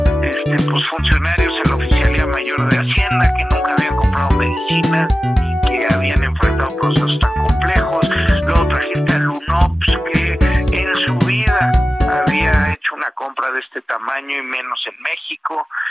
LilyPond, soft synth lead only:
\new Staff \with { instrumentName = "Soft synth lead" } { \time 4/4 \key d \major \tempo 4 = 113 d''4 r2. | r4. fis''4. a''4 | b''8 a''4 g''8 fis''8. e''8. r8 | r4. a''8 fis''8 e''4 d''8~ |
d''4 r2. | r4. fis''4. a''4 | }